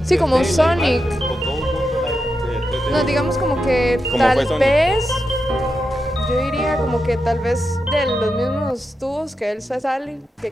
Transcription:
Already playing: tonewheel organ D#2
0.33 tonewheel organ F2, hollow-body jazz guitar F3 C4 D#4 G#4
0.80 tonewheel organ G#4
0.97 tonewheel organ D2
1.21 tonewheel organ C5
1.42 tonewheel organ A#4
1.58 tonewheel organ C2 A#4 C5
2.07 tonewheel organ C2 A#4
2.26 tonewheel organ A#1
2.63 tonewheel organ B4
2.73 tonewheel organ C5
2.91 tonewheel organ G#1, hollow-body jazz guitar F3 C4 D#4 G#4
3.55 tonewheel organ G1, hollow-body jazz guitar F3 C4 D#4 G#4
3.99 tonewheel organ G1
4.05 tonewheel organ A#4
4.19 tonewheel organ G#1
4.45 tonewheel organ C5
4.66 tonewheel organ C5
4.83 tonewheel organ A#1 A#4
5.09 tonewheel organ C5
5.30 tonewheel organ C5
5.48 tonewheel organ C2, hollow-body jazz guitar A#3 D#4 G4
6.13 tonewheel organ D2 D#5
6.57 hollow-body jazz guitar A#3 D#4 G4
6.77 tonewheel organ D#2 A#4
7.42 tonewheel organ F2
7.86 tonewheel organ F2 C5
8.07 tonewheel organ G2 D#5

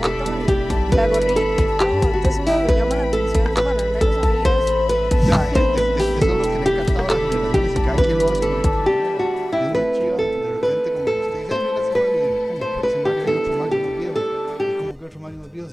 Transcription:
Already playing: 808-style bass E1, felt piano G3 B3 D4 E4, string section G3 D5 E5 B5
0.04 nylon-string guitar A4, clap, closed hi-hat
0.24 felt piano G3 B3 D4 E4, closed hi-hat
0.48 808-style bass E1, nylon-string guitar G4, kick, closed hi-hat
0.70 808-style bass B1, flute A5, kick, closed hi-hat
0.88 808-style bass G1, felt piano G3 B3, nylon-string guitar B4, kick, closed hi-hat
0.93 felt piano D4 E4
1.14 flute B5, closed hi-hat
1.22 closed hi-hat
1.29 closed hi-hat
1.36 nylon-string guitar A4, closed hi-hat
1.58 808-style bass G1, flute A5, kick, closed hi-hat
1.80 nylon-string guitar G4, clap, closed hi-hat
1.91 808-style bass G2
2.02 808-style bass G1, kick, closed hi-hat
2.13 nylon-string guitar F#4
2.25 808-style bass G1, kick, closed hi-hat
2.46 nylon-string guitar E4, flute G5, open hi-hat
2.65 felt piano A3
2.69 808-style bass A1, felt piano C4 E4, string section A4 E5, nylon-string guitar B4, kick, closed hi-hat
2.91 flute G5, closed hi-hat
3.13 nylon-string guitar A4, closed hi-hat
3.35 808-style bass A1, kick, closed hi-hat
3.46 cross-stick
3.57 nylon-string guitar B4, clap, closed hi-hat
3.79 closed hi-hat
4.01 808-style bass A1, nylon-string guitar A4, kick, closed hi-hat
4.23 808-style bass A1, flute A5, kick, closed hi-hat
4.45 808-style bass A1, nylon-string guitar C5, kick, closed hi-hat
4.67 flute B5, closed hi-hat
4.89 nylon-string guitar B4, closed hi-hat
5.11 808-style bass A1, flute A5, kick, closed hi-hat
5.33 clap, closed hi-hat
5.54 808-style bass A1, felt piano A3 B3 C4 D4, nylon-string guitar C5, flute B5, kick, closed hi-hat
5.77 nylon-string guitar B4, closed hi-hat
6.00 nylon-string guitar G4, open hi-hat
6.18 808-style bass E1, felt piano G3 B3, string section G4 D5 B5, nylon-string guitar A4, kick, closed hi-hat
6.23 felt piano D4 E4
6.44 flute G5, closed hi-hat
6.66 nylon-string guitar G4, closed hi-hat
6.88 808-style bass E1, kick, closed hi-hat
6.99 cross-stick
7.10 nylon-string guitar A4, clap, closed hi-hat
7.30 felt piano G3 B3 D4 E4, closed hi-hat
7.54 808-style bass E1, nylon-string guitar G4, kick, closed hi-hat
7.76 808-style bass B1, flute A5, kick, closed hi-hat
7.94 808-style bass G1, felt piano G3 B3, nylon-string guitar B4, kick, closed hi-hat
7.98 string section G3, felt piano D4 E4
8.20 flute B5, closed hi-hat
8.28 closed hi-hat
8.35 closed hi-hat
8.42 nylon-string guitar A4, closed hi-hat
8.64 808-style bass G1, flute A5, kick, closed hi-hat
8.86 nylon-string guitar G4
9.19 nylon-string guitar F#4
9.52 nylon-string guitar E4, flute G5
9.71 felt piano A3, string section A3 C4 E4 A4, nylon-string guitar B4
9.76 felt piano C4 E4
10.19 nylon-string guitar A4
10.63 nylon-string guitar B4
11.07 nylon-string guitar A4
11.51 nylon-string guitar C5
11.95 nylon-string guitar B4
12.61 nylon-string guitar C5
12.83 nylon-string guitar B4
13.05 nylon-string guitar G4
13.24 felt piano G3 B3, string section G3 D4, nylon-string guitar A4
13.29 felt piano D4 E4
13.71 nylon-string guitar G4
14.16 nylon-string guitar A4
14.60 nylon-string guitar G4

